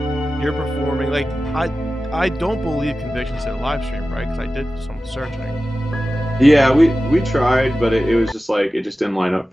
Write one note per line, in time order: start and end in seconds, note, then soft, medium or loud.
0.00 1.27 D2 medium
0.00 1.24 D3 soft
0.00 3.08 C4 soft
0.00 3.08 A4 soft
0.00 1.21 F#5 soft
1.24 2.14 A1 soft
1.24 3.15 A1 medium
1.24 3.08 A2 soft
1.24 4.76 E5 soft
3.12 4.02 E1 soft
3.12 5.00 E1 medium
3.12 4.80 E2 soft
3.12 4.76 B3 soft
3.12 4.76 G#4 soft
4.99 8.32 A1 soft
4.99 8.32 A1 medium
4.99 8.32 A2 soft
4.99 8.32 C4 soft
4.99 8.32 B4 soft
4.99 8.32 E5 soft
5.93 8.32 G#6 soft
8.28 8.32 A5 soft
8.28 8.32 A6 soft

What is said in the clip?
you're performing like i i don't believe convictions did a live stream right because i did some searching Yeah, we we tried, but it, it was just like it just didn't line up